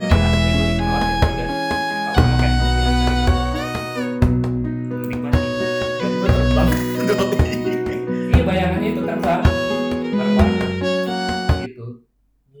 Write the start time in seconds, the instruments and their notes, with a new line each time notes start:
Already playing: upright piano F#3 A#3 C#4 G#4, steel-string acoustic guitar F#3, fiddle D#5
0.10 upright bass E1, upright piano E3, steel-string acoustic guitar E3 E4 G#4 C#5, fiddle E5, cajon bass, cajon slap
0.33 cajon slap
0.53 upright piano C#4, steel-string acoustic guitar G#4 C#5
0.79 upright piano G#3, fiddle G#5, cajon slap
1.01 cajon slap
1.22 upright piano G#4, steel-string acoustic guitar C#5, cajon bass
1.47 upright piano C#4, fiddle G#5, cajon slap
1.71 cajon slap
1.90 upright piano G#3, cajon slap
2.15 upright bass B1, steel-string acoustic guitar B2 B4, upright piano D#3, fiddle F#5, cajon bass, cajon slap
2.39 cajon slap
2.59 upright piano D#4, steel-string acoustic guitar D#4 F#4 B4, cajon slap
2.86 upright piano B3, harmonica B4
3.07 cajon slap
3.27 upright piano F#4, steel-string acoustic guitar F#4, harmonica C#5, cajon bass, cajon slap
3.53 upright piano D#4, harmonica D#5
3.75 cajon slap
3.95 upright piano B3
4.03 harmonica C#5
4.21 upright bass B1, steel-string acoustic guitar B2, upright piano F#3, cajon bass
4.44 cajon slap
4.64 upright piano D#4, steel-string acoustic guitar D#4
4.79 cajon slap
4.91 upright piano B3, steel-string acoustic guitar B4
5.13 cajon slap
5.33 upright piano D#4, steel-string acoustic guitar F#4, fiddle C#5, cajon bass
5.47 cajon slap
5.60 steel-string acoustic guitar D#4, upright piano F#4, cajon slap
5.81 cajon slap
6.00 steel-string acoustic guitar F#3, upright piano B3, fiddle B4
6.26 upright bass B1, steel-string acoustic guitar B2, upright piano F#3, fiddle C#5, cajon bass
6.51 cajon slap
6.68 upright piano D#4, steel-string acoustic guitar D#4, fiddle B4
6.86 cajon slap
6.95 upright piano B3, steel-string acoustic guitar B4, fiddle D#5
7.18 cajon slap
7.39 upright piano D#4, steel-string acoustic guitar F#4, cajon bass
7.53 cajon slap
7.65 steel-string acoustic guitar D#4, upright piano F#4
7.86 cajon slap
8.07 steel-string acoustic guitar F#3, upright piano B3
8.32 upright bass E2, steel-string acoustic guitar E3, upright piano F#3, cajon bass
8.76 steel-string acoustic guitar B3, upright piano E4
8.89 cajon slap
9.01 upright piano B3, steel-string acoustic guitar G#4
9.23 cajon slap
9.43 upright piano E4, steel-string acoustic guitar F#4, fiddle C#5, cajon bass
9.58 cajon slap
9.70 steel-string acoustic guitar B3, upright piano G#4, cajon slap
9.91 cajon slap
10.04 fiddle A#4
10.12 steel-string acoustic guitar G#3, upright piano B3, fiddle B4
10.39 upright bass F#2, steel-string acoustic guitar F#3, upright piano F#3, fiddle A#4, cajon bass, cajon slap
10.61 cajon slap
10.81 upright piano C#4, steel-string acoustic guitar F#4, fiddle C#5, cajon slap
11.07 upright piano A#3, steel-string acoustic guitar A#4, fiddle F#5
11.29 cajon slap
11.49 upright piano C#4, steel-string acoustic guitar A#4, cajon bass
11.62 cajon slap